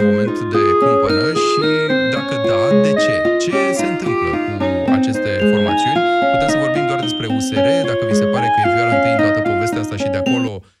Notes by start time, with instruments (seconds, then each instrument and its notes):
Already playing: clarinet C5
0.00 nylon-string guitar G#3
0.27 nylon-string guitar D#4, clarinet F4
0.54 nylon-string guitar F4, clarinet G#4
0.82 nylon-string guitar C#4
1.07 nylon-string guitar D#4, clarinet A#4, crotales C8
1.34 nylon-string guitar F4, clarinet G#4
1.61 nylon-string guitar D#4, clarinet A#4, crotales A#7
1.89 nylon-string guitar C4, clarinet C5
2.16 nylon-string guitar C#4, clarinet C#5
2.44 nylon-string guitar F4
2.71 nylon-string guitar G#3
2.97 nylon-string guitar D#4, clarinet D#5
3.25 nylon-string guitar F4
3.51 nylon-string guitar C#4, cello G4
3.77 nylon-string guitar D#4, cello F4
4.05 nylon-string guitar F4, cello G4
4.33 nylon-string guitar D#4, cello F4
4.60 nylon-string guitar C#4, cello D#4
4.87 nylon-string guitar C4
5.14 nylon-string guitar D#4, clarinet C5
5.40 nylon-string guitar G#3, crotales F7
5.57 crotales G#7
5.68 nylon-string guitar D#4, clarinet G#5
5.77 crotales A#7
5.95 nylon-string guitar F4, clarinet F5
6.22 nylon-string guitar C#4
6.48 nylon-string guitar D#4, clarinet D#5
6.75 nylon-string guitar F4, clarinet F5
7.03 nylon-string guitar D#4, crotales G7
7.29 nylon-string guitar C4
7.56 nylon-string guitar C#4
7.84 nylon-string guitar F4, clarinet C#5
8.11 nylon-string guitar G#3
8.38 nylon-string guitar D#4, clarinet G#5
8.64 nylon-string guitar F4, clarinet F5
8.92 nylon-string guitar C#4
9.18 nylon-string guitar D#4, clarinet D#5
9.45 nylon-string guitar F4, clarinet F5
9.72 nylon-string guitar D#4
10.00 nylon-string guitar C#4
10.26 nylon-string guitar C4, crotales F7